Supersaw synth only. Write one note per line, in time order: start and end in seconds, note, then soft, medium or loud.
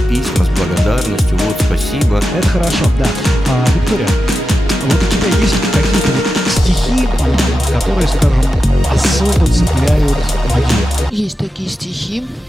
0.00 1.58 D#2 medium
0.00 1.58 D#3 medium
0.00 1.58 A#3 medium
0.00 3.22 F#4 medium
0.00 1.58 A#4 medium
1.60 3.24 C#2 medium
1.60 3.24 C#3 medium
1.60 3.24 G#3 medium
1.60 4.88 G#4 medium
3.25 4.89 B2 medium
3.25 4.89 B3 medium
3.25 4.89 D#4 medium
3.25 4.89 A#4 medium
4.91 6.14 A#2 medium
4.91 6.14 A#3 medium
4.91 6.14 D4 medium
4.91 6.14 F4 medium
4.91 6.14 F5 medium
6.56 11.11 D#3 medium
6.56 11.11 A#3 medium
6.56 11.11 F#4 medium
6.56 11.11 D#5 medium
6.56 11.11 A#5 medium